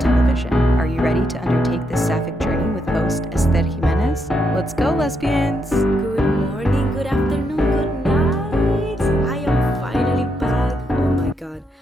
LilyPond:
<<
  \new Staff \with { instrumentName = "Grand piano" } { \clef bass \time 4/4 \key a \mixolydian \tempo 4 = 127 <b,, b, e gis b gis'>8 r8 <b,, b, e gis b gis'>8 r8 <b,, b, e gis b gis'>8 r8 <b,, b, e gis b gis'>8 r8 | <a,, a, e a cis' a'>8 r8 <e,, e, e a cis' a'>8 r8 <a,, a, e a cis' a'>8 r8 <e,, e, e a cis' a'>8 r8 | <d, d e a d' fis'>8 r8 <a,, a, e a d' fis'>8 r8 <d, d e a d' fis'>8 r8 <a,, a, e a d' fis'>8 r8 | <g,, g, d g b g'>8 r8 <d, d g b g'>8 r8 <g,, g, d g b g'>8 r8 <d, d g b g'>8 r8 |
<a,, a, e a d' g'>8 r8 <e,, e, e a d' g'>8 r8 <a,, a, e a cis' g'>8 r8 <e,, e, e a cis' g'>8 r8 | <b,, b, d a b fis'>8 r8 <fis,, fis, d a b fis'>8 r8 <b,, b, d a b fis'>8 r8 <fis,, fis, d a b fis'>8 r32 b,,32 c,32 r32 | }
  \new Staff \with { instrumentName = "Upright bass" } { \clef bass \time 4/4 \key a \mixolydian b,,16. r8 r32 b,,16. r8 r32 b,,16. r8 r32 b,,16. r8 r32 | a,,16. r8 r32 e,,16. r8 r32 a,,16. r8 r32 e,,16. r8 r32 | d,16. r8 r32 a,,16. r8 r32 d,16. r8 r32 a,,16. r8 r32 | g,,16. r8 r32 d,16. r8 r32 g,,16. r8 r32 d,16. r8 r32 |
a,,16. r8 r32 e,,16. r8 r32 a,,16. r8 r32 e,,16. r8 r32 | b,,16. r8 r32 fis,,16. r8 r32 b,,16. r8 r32 fis,,16. r16 b,,32 c,32 r32 | }
>>